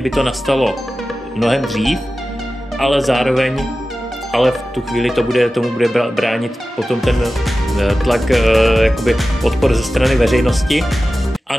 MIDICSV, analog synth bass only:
0, 0, Header, 1, 2, 480
1, 0, Start_track
1, 0, Key_signature, -3, "minor"
1, 0, Tempo, 431655
1, 140, Time_signature, 4, 2, 24, 8
1, 12636, End_track
2, 0, Start_track
2, 0, Title_t, "Analog synth bass"
2, 0, Program_c, 0, 38
2, 0, Note_on_c, 0, 36, 87
2, 116, Note_off_c, 0, 36, 0
2, 140, Note_on_c, 0, 31, 90
2, 2036, Note_off_c, 0, 31, 0
2, 2061, Note_on_c, 0, 31, 87
2, 3957, Note_off_c, 0, 31, 0
2, 3981, Note_on_c, 0, 31, 89
2, 5877, Note_off_c, 0, 31, 0
2, 7941, Note_on_c, 0, 36, 80
2, 8031, Note_off_c, 0, 36, 0
2, 8181, Note_on_c, 0, 36, 85
2, 8271, Note_off_c, 0, 36, 0
2, 8421, Note_on_c, 0, 36, 77
2, 8511, Note_off_c, 0, 36, 0
2, 8540, Note_on_c, 0, 36, 95
2, 8631, Note_off_c, 0, 36, 0
2, 8661, Note_on_c, 0, 36, 84
2, 8752, Note_off_c, 0, 36, 0
2, 8900, Note_on_c, 0, 36, 80
2, 8991, Note_off_c, 0, 36, 0
2, 9141, Note_on_c, 0, 36, 82
2, 9231, Note_off_c, 0, 36, 0
2, 9380, Note_on_c, 0, 36, 78
2, 9471, Note_off_c, 0, 36, 0
2, 9500, Note_on_c, 0, 36, 100
2, 9591, Note_off_c, 0, 36, 0
2, 9620, Note_on_c, 0, 34, 82
2, 9711, Note_off_c, 0, 34, 0
2, 9860, Note_on_c, 0, 36, 80
2, 9951, Note_off_c, 0, 36, 0
2, 10099, Note_on_c, 0, 36, 82
2, 10191, Note_off_c, 0, 36, 0
2, 10340, Note_on_c, 0, 36, 79
2, 10431, Note_off_c, 0, 36, 0
2, 10460, Note_on_c, 0, 36, 94
2, 10551, Note_off_c, 0, 36, 0
2, 10580, Note_on_c, 0, 36, 84
2, 10671, Note_off_c, 0, 36, 0
2, 10820, Note_on_c, 0, 36, 82
2, 10911, Note_off_c, 0, 36, 0
2, 11059, Note_on_c, 0, 36, 84
2, 11151, Note_off_c, 0, 36, 0
2, 11300, Note_on_c, 0, 36, 79
2, 11391, Note_off_c, 0, 36, 0
2, 11420, Note_on_c, 0, 36, 97
2, 11511, Note_off_c, 0, 36, 0
2, 11540, Note_on_c, 0, 34, 80
2, 11631, Note_off_c, 0, 34, 0
2, 11781, Note_on_c, 0, 36, 80
2, 11871, Note_off_c, 0, 36, 0
2, 12020, Note_on_c, 0, 36, 84
2, 12111, Note_off_c, 0, 36, 0
2, 12261, Note_on_c, 0, 36, 79
2, 12351, Note_off_c, 0, 36, 0
2, 12380, Note_on_c, 0, 36, 93
2, 12471, Note_off_c, 0, 36, 0
2, 12500, Note_on_c, 0, 36, 84
2, 12591, Note_off_c, 0, 36, 0
2, 12636, End_track
0, 0, End_of_file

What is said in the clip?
by to nastalo mnohem dřív ale zároveň ale v tu chvíli to bude, tomu bude bránit potom ten eh, tlak, eh, jakoby odpor ze strany veřejnosti. A